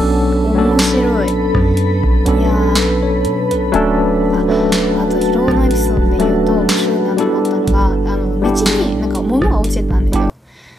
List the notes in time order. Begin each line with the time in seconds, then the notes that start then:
Already playing: B1 F#3 B3 C#4 D4 A4 B4 B5
0.55 F#3 B3 C#4 D4 A4
0.79 snare, closed hi-hat
1.28 closed hi-hat
1.55 F#2, kick, cross-stick
1.77 closed hi-hat
2.04 B1, kick
2.25 B1 F#3 B3 C#4 D4 A4, closed hi-hat
2.75 A4, snare, closed hi-hat
3.03 C#5
3.25 B2, closed hi-hat
3.51 B1 B4, closed hi-hat
3.72 D1 F#3 A3 C#4 D4 F#4 A4 A5, closed hi-hat
4.48 F#3 A3 C#4 D4 A4
4.72 snare, closed hi-hat
5.21 closed hi-hat
5.48 A1, kick, cross-stick
5.71 closed hi-hat
5.97 D1, kick
6.19 F#3 A3 C#4 D4 A4, closed hi-hat
6.69 snare, closed hi-hat
7.17 G3 B3 D4 E4 A4, closed hi-hat
7.45 closed hi-hat
7.67 G1, kick, closed hi-hat
8.42 G3 B3 D4 E4 G4
8.66 snare, closed hi-hat
8.92 B1
9.15 G1, closed hi-hat
9.42 G1, kick, cross-stick
9.64 closed hi-hat
9.91 G1, kick
10.12 G1 G3 B3 D4 E4 G4, closed hi-hat